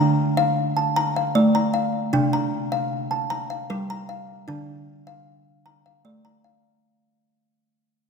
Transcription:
Already playing: D3 D4
0.00 A#5
0.37 F5
0.77 A5
0.96 A#5
1.16 F5
1.35 A3 D5
1.55 A#5
1.74 F5
2.13 C3 D4
2.33 A#5
2.72 F5
3.11 A5
3.30 A#5
3.50 F5
3.70 G3 A#4
3.90 A#5
4.09 F5
4.48 D3 D4
5.07 F5
5.66 A#5
5.86 F5
6.05 A3 D5
6.25 A#5
6.44 F5

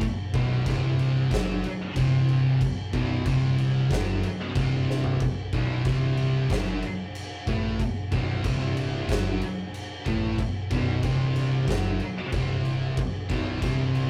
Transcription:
0.01 kick, crash
0.33 B0 B1 B2, kick, crash
0.65 C1 C2 C3, kick, snare, crash
0.99 crash
1.30 F#1 F#2 F#3, kick, snare, crash
1.64 crash
1.95 C1 C2 C3, kick, crash
2.29 crash
2.61 kick, crash
2.92 B0 B1 B2, kick, crash
3.26 C1 C2 C3, kick, crash
3.58 crash
3.90 F#1 F#2 F#3, kick, snare, crash
4.23 crash
4.55 C1 C2 C3, kick, crash
4.90 snare
5.04 floor tom
5.20 kick, crash
5.53 B0 B1 B2, kick, crash
5.85 C1 C2 C3, kick, snare, crash
6.17 crash
6.50 F#1 F#2 F#3, kick, snare, crash
6.82 crash
7.15 crash
7.47 A1 A2 A3, kick, crash
7.80 kick, crash
8.11 B0 B1 B2, kick, crash
8.43 C1 C2 C3, kick, crash
8.77 crash
9.08 F#1 F#2 F#3, kick, snare, crash
9.41 crash
9.74 crash
10.06 A1 A2 A3, kick, crash
10.38 kick, crash
10.71 B0 B1 B2, kick, crash
11.03 C1 C2 C3, kick, crash
11.36 crash
11.68 F#1 F#2 F#3, kick, snare, crash
12.00 crash
12.32 C1 C2 C3, kick, crash
12.65 crash
12.97 kick, crash
13.30 B0 B1 B2, kick, crash
13.62 C1 C2 C3, kick, snare, crash
13.95 crash

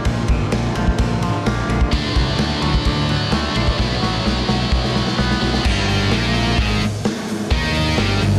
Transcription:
0.05 A#1 A#2, kick, ride
0.28 G1 D3, kick, ride
0.52 A#1 D3, snare, ride
0.75 A#1 F3, ride
0.87 kick
0.98 A#1 D3, kick, ride
1.22 F3, ride
1.46 A#1 A#3, snare, ride
1.69 A#1 D3, ride
1.81 kick
1.92 D2 D3 A3 D4, kick, ride
2.16 C2 F#3, kick, ride
2.38 D2 D3, snare, ride
2.62 D2 F#3, ride
2.74 kick
2.85 D2 D3, kick, ride
3.09 F#3, ride
3.32 D2 A3, snare, ride
3.54 A#1 D3 A3 D4, ride
3.67 kick
3.78 B1 B2 F#3 B3, kick, snare
4.03 A1 F#3, snare
4.25 B1 B2, snare
4.48 B1 F#3, snare
4.71 B1 B2, kick, snare
4.84 snare
4.95 F#3, snare
5.07 snare
5.18 B1 B3, snare
5.31 snare
5.41 B1 B2 F#3 B3, snare
5.54 snare
5.65 G1 G2 G3, kick, crash
5.88 open hi-hat
6.11 A#1 A#2 A#3, snare, open hi-hat
6.34 open hi-hat
6.58 G#1 G#2 G#3, kick, open hi-hat
6.81 open hi-hat
7.05 snare, open hi-hat
7.28 open hi-hat
7.51 D#2 D#3 D#4, kick, open hi-hat
7.74 open hi-hat
7.97 G1 G2 G3, snare, open hi-hat
8.20 G1 G2, open hi-hat

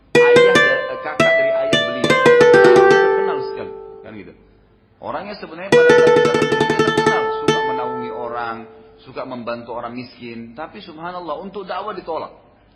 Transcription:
0.15 B4
0.36 C5
0.55 D5
1.20 E5
1.73 D5
2.04 D5
2.10 C5
2.26 B4
2.41 A4
2.54 G4
2.64 F#4
2.76 G4
2.91 A4
5.72 B4
5.89 A4
5.98 A4
6.07 A4
6.16 A4
6.25 A4
6.34 A4
6.42 A4
6.52 A4
6.60 A4
6.70 A4
6.79 A4
6.87 A4
6.97 A4
7.06 A4
7.48 A4

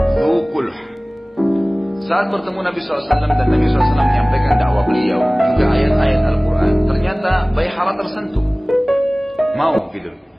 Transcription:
Already playing: E1 G#3 A3 E4 C#5 D#5 F#5 G#5
0.16 A#4
1.37 G3 C#4 E4
3.11 G#1 F#5
3.30 F#5
3.46 F#3 B3 D#4
3.80 A5
4.00 G#5
4.50 B1 F#5
4.86 F#3 B3 D#4
5.20 D#5
5.39 E5
5.56 E1 D#3 F#3 G#3
5.90 D#5
6.61 F#3 G#3 D#4
7.31 E1
8.35 G#1
8.69 B4
8.88 C#5
9.39 D#5
9.73 G#3 A3 C#5

